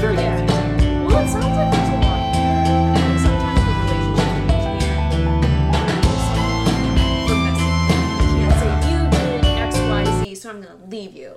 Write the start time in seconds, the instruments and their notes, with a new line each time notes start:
Already playing: fingered electric bass A1, clean electric guitar D3 F#4 A4, twelve-string acoustic guitar A3 D4 F#4 A4, upright piano A4 D5
0.16 clean electric guitar D3, twelve-string acoustic guitar D4 F#4 A4, upright piano C5 E5, closed hi-hat
0.47 twelve-string acoustic guitar A3 D4 F#4 A4, clean electric guitar D4, upright piano A4, snare, closed hi-hat
0.52 upright piano D5
0.78 clean electric guitar D3, twelve-string acoustic guitar D4 F#4 A4, kick, closed hi-hat
1.09 fingered electric bass A1, twelve-string acoustic guitar A2 E3 A3 C4 E4 A4, clean electric guitar A2, fiddle G5, kick, closed hi-hat
1.41 clean electric guitar E3, fiddle G5, closed hi-hat
1.72 twelve-string acoustic guitar A3 C4 E4 A4, clean electric guitar E4, snare, closed hi-hat
2.02 clean electric guitar A4, fiddle G5, kick, closed hi-hat
2.33 fingered electric bass E2, twelve-string acoustic guitar A3 C4 E4 A4, clean electric guitar E4, closed hi-hat
2.65 clean electric guitar E3, twelve-string acoustic guitar A3 C4 E4 A4, closed hi-hat
2.94 twelve-string acoustic guitar A3 C4 E4, clean electric guitar C4, fiddle E5, snare, closed hi-hat
2.99 twelve-string acoustic guitar A4
3.24 clean electric guitar E3, twelve-string acoustic guitar A3 C4 E4 A4, fiddle B4, kick, closed hi-hat
3.56 fingered electric bass G1, clean electric guitar G2, twelve-string acoustic guitar G3 D4 E4 B4, kick, closed hi-hat
3.87 clean electric guitar E3, closed hi-hat
4.14 twelve-string acoustic guitar G3 D4 E4, clean electric guitar B3, upright piano G#4 A4, closed hi-hat
4.18 twelve-string acoustic guitar B4, snare
4.34 snare
4.49 clean electric guitar E4, upright piano E5, kick, closed hi-hat
4.66 upright piano G5
4.80 fingered electric bass D2, twelve-string acoustic guitar G3 D4 E4 B4, clean electric guitar B3, closed hi-hat
4.98 upright piano A5
5.10 clean electric guitar E3, twelve-string acoustic guitar D4 E4 B4, closed hi-hat
5.27 upright piano A5
5.42 twelve-string acoustic guitar G3 D4 E4 B4, clean electric guitar G3, high tom
5.70 twelve-string acoustic guitar B4, upright piano G#5, snare
5.74 clean electric guitar E3, twelve-string acoustic guitar D4 E4, upright piano A5
5.88 snare
6.03 fingered electric bass A1, twelve-string acoustic guitar A2 E3 A3 C4 E4 A4, clean electric guitar A2, kick, closed hi-hat, crash, tambourine
6.34 clean electric guitar E3, fiddle C6, closed hi-hat, tambourine
6.64 twelve-string acoustic guitar A3 C4 E4 A4, clean electric guitar C4, snare, closed hi-hat, tambourine
6.82 snare
6.97 clean electric guitar E4, fiddle C6, kick, closed hi-hat, tambourine
7.26 fingered electric bass E2, twelve-string acoustic guitar A3 C4 E4 A4, clean electric guitar C4, fiddle D6, closed hi-hat, tambourine
7.57 clean electric guitar E3, twelve-string acoustic guitar A3 C4 E4 A4, fiddle C6, closed hi-hat, tambourine
7.87 twelve-string acoustic guitar A3 C4 E4 A4, clean electric guitar A3, snare, closed hi-hat, tambourine
8.17 fingered electric bass D2, clean electric guitar D3, twelve-string acoustic guitar D4 F#4 A4, kick, closed hi-hat, tambourine
8.47 twelve-string acoustic guitar D3 A3 D4 A4, clean electric guitar D3, upright piano D#5, kick, tambourine
8.51 twelve-string acoustic guitar F#4, upright piano E5, closed hi-hat
8.81 clean electric guitar D3, closed hi-hat, tambourine
9.12 twelve-string acoustic guitar A3 D4 F#4 A4, clean electric guitar D4, upright piano D5, snare, closed hi-hat, tambourine
9.43 clean electric guitar F#4, upright piano D5, kick, closed hi-hat, tambourine
9.74 fingered electric bass A1, twelve-string acoustic guitar A3 D4 F#4 A4, clean electric guitar D4, upright piano C5, closed hi-hat, tambourine
10.05 clean electric guitar D3, twelve-string acoustic guitar F#4 A4, upright piano A4, closed hi-hat, tambourine
10.09 twelve-string acoustic guitar D4